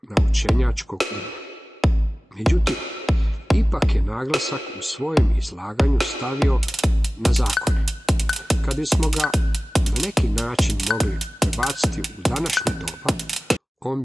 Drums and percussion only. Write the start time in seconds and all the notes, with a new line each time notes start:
0.17 kick
0.49 kick
1.00 snare
1.84 kick
2.46 kick
2.67 snare
3.09 kick
3.50 kick
3.82 kick
4.34 snare
5.17 kick
5.80 kick
6.00 snare
6.42 kick
6.63 closed hi-hat
6.68 closed hi-hat
6.74 closed hi-hat
6.79 closed hi-hat
6.84 kick, closed hi-hat
7.04 closed hi-hat
7.25 kick, closed hi-hat
7.36 closed hi-hat
7.46 closed hi-hat
7.50 closed hi-hat
7.53 closed hi-hat, high woodblock
7.67 kick, closed hi-hat
7.88 closed hi-hat
8.09 kick, closed hi-hat
8.20 closed hi-hat
8.29 closed hi-hat, high woodblock
8.33 closed hi-hat
8.36 closed hi-hat
8.50 kick, closed hi-hat
8.71 closed hi-hat
8.92 kick, closed hi-hat
9.03 closed hi-hat
9.13 closed hi-hat
9.16 closed hi-hat
9.20 closed hi-hat
9.24 high woodblock
9.34 kick, closed hi-hat
9.55 closed hi-hat
9.75 kick, closed hi-hat
9.86 closed hi-hat
9.96 closed hi-hat
10.00 closed hi-hat
10.03 closed hi-hat
10.17 kick, closed hi-hat
10.38 closed hi-hat
10.59 kick, closed hi-hat
10.70 closed hi-hat
10.80 closed hi-hat
10.83 closed hi-hat
10.87 closed hi-hat
10.91 high woodblock
11.00 kick, closed hi-hat
11.21 closed hi-hat
11.42 kick, closed hi-hat
11.53 closed hi-hat
11.63 closed hi-hat, high woodblock
11.66 closed hi-hat
11.70 closed hi-hat
11.84 kick, closed hi-hat
12.04 closed hi-hat
12.25 kick, closed hi-hat
12.36 closed hi-hat
12.46 closed hi-hat
12.50 closed hi-hat
12.53 closed hi-hat, high woodblock
12.67 kick, closed hi-hat
12.88 closed hi-hat
13.09 kick, closed hi-hat
13.19 closed hi-hat
13.29 closed hi-hat
13.33 closed hi-hat
13.36 closed hi-hat
13.50 kick, snare, closed hi-hat